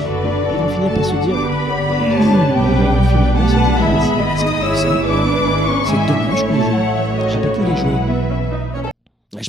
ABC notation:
X:1
M:3/4
L:1/16
Q:1/4=143
K:Glyd
V:1 name="Violin section"
d8 a2 f2 | d'2 b6 a4 | g8 a4 | [K:E] b6 d'2 e'4 |
=d'6 c'2 g2 e2 | c'2 a2 f2 e2 d2 c2 | f4 e4 z4 |]
V:2 name="Violin section"
B4 A8 | B4 d4 c4 | B4 d4 f4 | [K:E] e4 d4 c4 |
B8 e4 | c12 | B8- B2 c A |]
V:3 name="Viola section"
[FA]2 [DF]2 [FA]2 [DF]2 [FA]2 [DF]2 | [B,G]2 [DB]2 [B,G]2 [DB]2 [B,G]2 [DB]2 | [B,G]2 [DB]2 [B,G]2 [DB]2 [B,G]2 [DB]2 | [K:E] [G,E]2 [B,G]2 [G,E]2 [B,G]2 [G,E]2 [B,G]2 |
[G,E]2 [B,=D]2 [G,E]2 [B,D]2 [G,E]2 [B,D]2 | [A,E]8 [A,F]4 | [G,E]4 B,2 C2 D2 C2 |]
V:4 name="Cello section"
D,8 A,2 F,2 | D2 B,6 A,4 | G,8 A,4 | [K:E] B,6 D2 E4 |
=D6 C2 G,2 E,2 | C2 A,2 F,2 E,2 D,2 C,2 | F,4 E,4 z4 |]
V:5 name="Double bass section" clef=bass
F,,,4 F,,,4 F,,,4 | G,,,4 G,,,4 G,,,4 | B,,,4 B,,,4 B,,,4 | [K:E] G,,,4 G,,,4 G,,,4 |
G,,,4 G,,,4 G,,,4 | A,,,12 | B,,,8- B,,,2 z2 |]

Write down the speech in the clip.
Ils, vont finir par se dire, bah, finalement, c'était pas des si mauvaises cartes que ça. C'est dommage que j'ai pas pu les jouer. Je